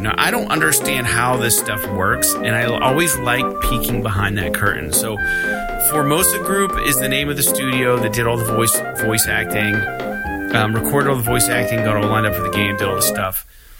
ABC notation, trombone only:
X:1
M:2/4
L:1/8
Q:1/4=118
K:none
V:1 name="Trombone"
z C z C | z C z C | z B, z B, | z B, z B, |
z C z C | z C z C | z C z C | z C z C |
z C z C | z C z C | z B, z B, | z B, z B, |
z C z C |]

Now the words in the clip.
Now, I don't understand how this stuff works, and I always like peeking behind that curtain. So, Formosa Group is the name of the studio that did all the voice voice acting, um, recorded all the voice acting, got all lined up for the game, did all the stuff.